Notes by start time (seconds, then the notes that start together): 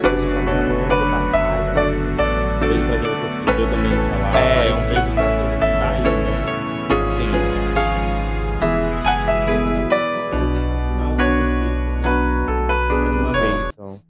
Already playing: F#3 A3 C#4 F#4
0.04 F#1 F#2 D3 B3 D4 F#4 B4 D5
0.46 D4 F#4 A4 C#5
0.69 F#1
0.89 D4 F#4 B4 D5
1.33 F#1 E5
1.75 D4 F#4 A4 D5
2.19 A1 A4 D5
2.61 A3 D4 F#4 A4 D5
3.05 D5
3.47 A1 A2 C#3 E3 A3 C#4 E4 A4 B4 C#5
3.90 C#4 A4 B4
4.12 A1
4.33 C#4 A4 C#5 E5
4.96 F#5
5.17 C#4 A4 C#5 E5
5.62 G#1 A4 E5
6.04 C#4 E4 A4 B4 C#5
6.48 C#5
6.90 G#1 G#2 F3 G#3 C#4 F4 G#4 C#5
7.33 C#4 F4 G#4 B4
7.55 G#1
7.75 C#4 F4 G#4 C#5 F5
8.61 E1 B2 E3 G#3 B3 E4 G#4 E5
9.04 F#1 G#4 F#5 G#5
9.28 E5
9.47 B3 E4 G#4 B4
9.90 B4 D5
10.32 B1 B2 B3 D4 F#4
11.18 B3 D4 F#4 B4 C#5
12.04 F#3 B3 D4 F#4 B4
12.48 B1 A4
12.69 B4
12.90 B3 D4 G#4
13.34 E1 C#5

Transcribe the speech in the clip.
Um beijo pra minha mãe, pro papai, pra todo mundo. Um beijo pra quem você esqueceu também de falar. é, mas um beijo pra todo mundo. Tá aí, né? Especial Sim. assim. Eu queria fazer uma, uma apresentação final com você, pra gente. E mais Tudo uma certo. vez,